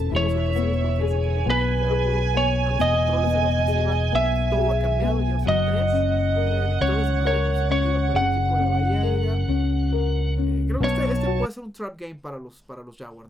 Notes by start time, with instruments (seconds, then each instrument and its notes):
Already playing: felt piano C#4 A4 B4, violin section A5
0.11 fingered electric bass E1, felt piano E3, violin section E5
0.16 electric slide guitar C#5
0.55 felt piano B3
1.01 felt piano G#4, violin section G#5
1.46 fingered electric bass B1, felt piano B3
1.50 electric slide guitar B4
1.90 felt piano G#4
2.34 felt piano B3, electric slide guitar C#5
2.79 fingered electric bass E1, felt piano B2, electric slide guitar D#5
3.24 felt piano B3
3.68 felt piano G#4
4.12 fingered electric bass B1, felt piano B3, electric slide guitar E5
4.57 felt piano G#4
5.01 felt piano B3
5.46 fingered electric bass F#1, felt piano F#3, electric slide guitar D#5, violin section F#5
5.92 felt piano C#4
6.36 felt piano A#4
6.80 fingered electric bass C#2, felt piano C#4, electric slide guitar C#5
7.25 felt piano A#4, electric slide guitar C#5
7.69 felt piano C#4, electric slide guitar C#5
8.14 fingered electric bass F#1, felt piano C#3, electric slide guitar F#5
8.59 felt piano C#4
9.03 felt piano A#4
9.48 fingered electric bass C#2, felt piano C#4
9.92 felt piano A#4
10.37 felt piano C#4
10.80 fingered electric bass B1, felt piano B3, electric slide guitar C#5, violin section A5
11.26 felt piano F#4